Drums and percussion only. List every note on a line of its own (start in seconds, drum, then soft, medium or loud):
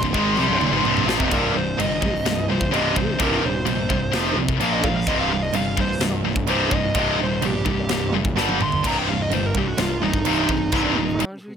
0.03 kick medium
0.14 kick medium
0.37 high tom medium
0.61 mid tom medium
0.85 mid tom medium
0.97 mid tom medium
1.09 snare loud
1.20 kick medium
1.31 kick loud
1.31 china medium
1.80 china medium
2.02 kick medium
2.26 snare loud
2.26 china medium
2.61 kick medium
2.74 china medium
2.96 kick medium
3.19 kick loud
3.19 china medium
3.66 china medium
3.90 kick medium
4.13 snare loud
4.13 china medium
4.48 kick medium
4.60 china medium
4.84 kick medium
5.07 kick loud
5.07 china medium
5.53 china medium
5.77 kick medium
6.01 snare loud
6.01 china medium
6.36 kick medium
6.47 china medium
6.71 kick medium
6.95 kick loud
6.95 china medium
7.42 china medium
7.66 kick medium
7.89 snare loud
7.89 china soft
8.25 kick medium
8.37 snare medium
8.49 high tom medium
8.61 mid tom medium
8.72 floor tom medium
8.84 kick loud
8.84 crash medium
8.84 china medium
9.31 china medium
9.55 kick medium
9.78 snare loud
9.78 china medium
10.14 kick medium
10.25 china medium
10.49 kick medium
10.72 kick loud
10.72 china medium
11.20 china medium